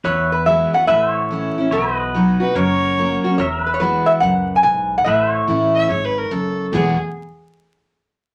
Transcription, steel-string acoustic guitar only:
0.05 E2
0.46 E3 G#3 B3 F#4
0.73 B3 F#4
0.89 A2
1.31 E3 A3 C#4 E4
1.58 C#4 E4
1.72 B2
2.14 F#3 B3 D#4 F#4
2.40 D#4 F#4
2.56 F#2
2.97 F#3 A#3 C#4 F#4
3.24 C#4 F#4
3.40 E2
3.80 E3 G#3 B3 F#4
4.23 F#2
4.64 G#2
5.06 A2
5.47 E3 A3 C#4 E4
5.90 G#2
6.31 F#2
6.73 E2 B2 E3 G#3 B3 F#4

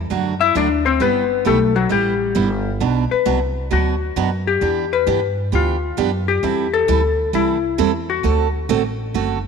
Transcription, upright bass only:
0.11 F#2
0.55 D2
1.00 G1
1.46 B1
1.91 A1
2.36 G1
2.81 B1
3.26 C2
3.72 D2
4.16 F#2
4.62 E2
5.07 G2
5.52 D2
5.98 F#2
6.43 E2
6.88 D2
7.33 C2
7.79 E2
8.24 D2
8.69 A1
9.14 F#1

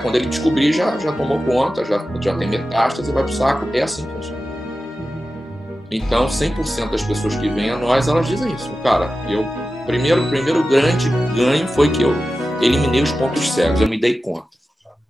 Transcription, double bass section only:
0.25 D#2
1.16 D#2
2.09 E1
3.01 C#2
3.97 D#2
5.00 D#2
6.00 G#1
6.98 G#1
7.94 B1
8.91 B1
9.86 B1
10.81 B1
11.76 D#2
12.70 D#2
13.63 C#2

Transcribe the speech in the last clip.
Quando ele descobrir, já, já tomou conta, já, já tem uhum. metástase vai para o saco. É assim que funciona. Uhum. Então, 100% das pessoas que vêm a nós, elas dizem isso. Cara, eu primeiro, primeiro grande ganho foi que eu eliminei os pontos cegos, eu me dei conta.